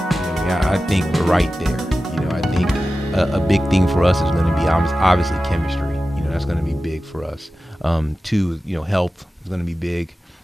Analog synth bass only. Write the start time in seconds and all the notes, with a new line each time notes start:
0.11 G#1
0.36 G#1
0.62 D#2
0.88 D#2
1.01 D#2
1.14 D#2
1.27 D#3
1.40 D#2
1.66 B1
1.91 B1
2.17 B1
2.43 B1
2.69 C#2